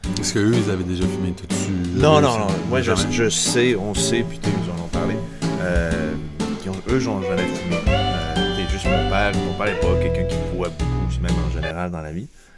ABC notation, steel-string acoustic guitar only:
X:1
M:4/4
L:1/8
Q:"Swing" 1/4=123
K:G
V:1 name="Steel-string acoustic guitar"
[G,,D,F,B,DG] z [G,,D,F,B,DG] z [G,,D,F,B,DG] z [G,,D,F,B,DG] z | [E,B,D^G] z [E,B,DG] z [E,B,DG] z [E,B,DG] z | [A,,^C,E,A,^CG] z [A,,C,E,A,CG] z [A,,C,E,A,CG] z [A,,C,E,A,CG] z | [D,A,CFA] z [D,A,CFA] z [D,A,CFA] z [D,A,CFA] z |
[D,F,B,DG] z [D,F,B,DG] z [D,F,B,DG] z [D,F,B,DG] z | [E,B,D^G] z [E,B,DG] z [E,B,DG] z [E,B,DG] z |]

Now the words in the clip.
Est-ce qu'eux, ils avaient déjà fumé tout dessus? Non, non, non. Moi, je, je sais, on sait, puis tu sais, ils en ont parlé. Euh, qui ont, eux, ils n'ont jamais fumé. Euh, tu sais, juste mon père. Mon père n'est pas quelqu'un qui boit beaucoup, c'est même en général dans la vie.